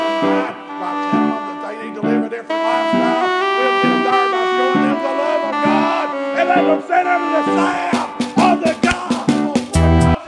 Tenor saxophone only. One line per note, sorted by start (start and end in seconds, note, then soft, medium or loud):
0.00 0.44 E4 loud
0.69 2.00 D4 medium
2.50 3.23 E4 loud
3.22 3.42 F#4 loud
3.41 4.12 G4 loud
4.12 4.33 G4 loud
4.32 4.87 F#4 loud
4.87 4.94 F#4 medium
4.92 5.52 E4 loud
5.53 6.14 D4 medium
6.12 6.79 C#4 medium
7.04 7.90 D4 medium
9.75 10.15 E4 loud